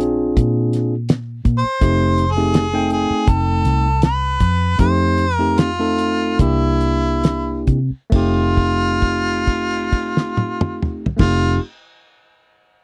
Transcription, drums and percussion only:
0.01 closed hi-hat
0.37 kick, closed hi-hat
0.73 snare, closed hi-hat
1.09 snare, closed hi-hat
1.45 kick, closed hi-hat
1.81 kick, closed hi-hat
2.18 closed hi-hat
2.38 snare
2.54 snare, closed hi-hat
2.90 closed hi-hat
3.27 kick, closed hi-hat
3.65 snare, closed hi-hat
4.02 snare, closed hi-hat
4.40 kick, closed hi-hat
4.79 kick, closed hi-hat
5.18 closed hi-hat
5.58 snare, closed hi-hat
5.98 closed hi-hat
6.39 kick, closed hi-hat
6.81 closed hi-hat
7.24 snare, closed hi-hat
7.67 kick, closed hi-hat
8.12 kick, crash
8.57 kick, crash
8.81 crash
9.02 kick, crash
9.26 crash
9.47 kick, crash
9.71 crash
9.92 kick, crash
10.17 snare
10.37 high tom
10.61 mid tom
10.83 mid tom
11.06 floor tom
11.19 kick, snare, crash

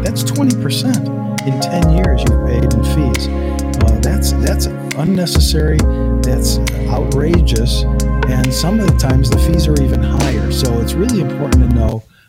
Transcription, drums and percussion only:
0.06 closed hi-hat
0.21 closed hi-hat
0.36 closed hi-hat
0.50 closed hi-hat
0.94 closed hi-hat
1.38 finger snap, closed hi-hat
1.82 kick, closed hi-hat
2.04 kick
2.27 kick, closed hi-hat
2.71 closed hi-hat
3.14 finger snap, closed hi-hat
3.59 closed hi-hat
3.74 closed hi-hat
3.81 kick
3.88 closed hi-hat
4.03 closed hi-hat
4.47 closed hi-hat
4.91 finger snap, closed hi-hat
5.35 kick, closed hi-hat
5.79 kick, closed hi-hat
6.24 closed hi-hat
6.67 finger snap, closed hi-hat
7.12 closed hi-hat
7.34 kick
7.56 closed hi-hat
8.00 closed hi-hat
8.23 cross-stick
8.44 finger snap, closed hi-hat
8.88 kick, closed hi-hat
9.10 kick
9.32 kick, closed hi-hat
9.77 closed hi-hat
10.20 snare, closed hi-hat
10.65 closed hi-hat
11.09 closed hi-hat
11.52 kick, closed hi-hat

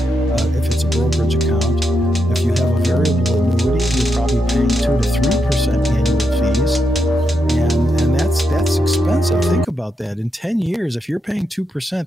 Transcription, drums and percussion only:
0.38 closed hi-hat
0.71 closed hi-hat
0.92 closed hi-hat
1.13 closed hi-hat
1.41 closed hi-hat
1.61 closed hi-hat
1.82 closed hi-hat
2.15 closed hi-hat
2.36 closed hi-hat
2.56 closed hi-hat
2.85 closed hi-hat
3.05 closed hi-hat
3.26 closed hi-hat
3.59 closed hi-hat
3.80 closed hi-hat
3.82 closed hi-hat
3.84 closed hi-hat
3.85 closed hi-hat
3.87 closed hi-hat
3.91 closed hi-hat
3.94 closed hi-hat
3.97 closed hi-hat
4.00 closed hi-hat
4.05 closed hi-hat
4.08 closed hi-hat
4.12 closed hi-hat
4.15 closed hi-hat
4.29 closed hi-hat
4.49 closed hi-hat
4.70 closed hi-hat
4.73 closed hi-hat
4.76 closed hi-hat
4.79 closed hi-hat
5.03 closed hi-hat
5.23 closed hi-hat
5.31 closed hi-hat
5.52 closed hi-hat
5.85 closed hi-hat
6.06 closed hi-hat
6.20 closed hi-hat
6.55 closed hi-hat
6.75 closed hi-hat
6.96 closed hi-hat
7.29 closed hi-hat
7.49 closed hi-hat
7.70 closed hi-hat
7.98 closed hi-hat
8.19 closed hi-hat
8.39 closed hi-hat
8.66 closed hi-hat
8.93 closed hi-hat
9.42 closed hi-hat

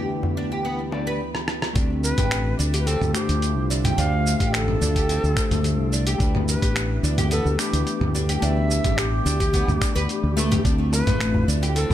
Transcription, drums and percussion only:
0.23 darbuka dum
0.52 darbuka ka
0.92 darbuka ka, darbuka tek
1.35 cross-stick
1.48 cross-stick
1.62 cross-stick
1.76 kick, closed hi-hat, shaker
2.04 shaker
2.18 kick, closed hi-hat, mid tom, shaker
2.31 finger snap, closed hi-hat, shaker
2.59 shaker
2.74 closed hi-hat, shaker
2.87 closed hi-hat, shaker
3.01 mid tom, shaker
3.15 finger snap, shaker
3.29 closed hi-hat, shaker
3.42 closed hi-hat, shaker
3.71 shaker
3.85 closed hi-hat, mid tom, shaker
3.98 closed hi-hat, shaker
4.27 shaker
4.40 kick, closed hi-hat, shaker
4.54 finger snap, closed hi-hat, shaker
4.68 mid tom
4.82 shaker
4.96 kick, closed hi-hat, shaker
5.09 closed hi-hat, shaker
5.24 shaker
5.37 finger snap, kick, shaker
5.51 closed hi-hat, mid tom, shaker
5.64 closed hi-hat, shaker
5.93 shaker
6.07 closed hi-hat, shaker
6.20 kick, closed hi-hat, shaker
6.35 mid tom
6.48 shaker
6.62 kick, closed hi-hat, shaker
6.76 finger snap, closed hi-hat, shaker
7.04 shaker
7.18 closed hi-hat, mid tom, shaker
7.31 closed hi-hat, shaker
7.46 shaker
7.59 finger snap, shaker
7.73 closed hi-hat, shaker
7.87 closed hi-hat, shaker
8.01 mid tom
8.15 shaker
8.29 closed hi-hat, shaker
8.42 closed hi-hat, shaker
8.71 shaker
8.84 kick, closed hi-hat, mid tom, shaker
8.98 finger snap, closed hi-hat, shaker
9.26 shaker
9.40 kick, closed hi-hat, shaker
9.54 kick, closed hi-hat, shaker
9.68 mid tom, shaker
9.81 finger snap, kick, shaker
9.96 closed hi-hat, shaker
10.09 closed hi-hat, shaker
10.38 shaker
10.52 closed hi-hat, mid tom, shaker
10.65 kick, closed hi-hat, shaker
10.93 darbuka tek, shaker
11.07 kick, closed hi-hat, mid tom, shaker
11.20 finger snap, closed hi-hat, shaker
11.34 darbuka dum
11.49 shaker
11.63 closed hi-hat, darbuka ka, shaker
11.76 closed hi-hat, shaker
11.90 mid tom, darbuka ka

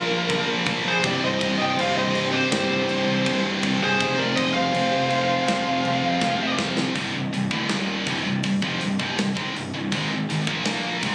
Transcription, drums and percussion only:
0.30 kick, crash
0.66 kick, crash
1.04 kick, crash
1.41 kick, crash
1.79 crash
2.15 crash
2.52 snare, crash
2.89 crash
3.26 kick, crash
3.63 kick, crash
4.01 kick, crash
4.37 kick, crash
4.74 crash
5.10 crash
5.48 snare, crash
5.85 crash
6.21 kick, snare
6.59 kick, snare
6.77 snare
6.96 kick, open hi-hat
7.34 open hi-hat
7.51 kick
7.69 snare, open hi-hat
8.07 kick, open hi-hat
8.43 kick, open hi-hat
8.62 kick
8.81 open hi-hat
9.00 kick
9.19 snare, open hi-hat
9.37 kick
9.56 open hi-hat
9.92 kick, open hi-hat
10.30 open hi-hat
10.47 kick
10.65 snare, open hi-hat
11.03 kick, open hi-hat

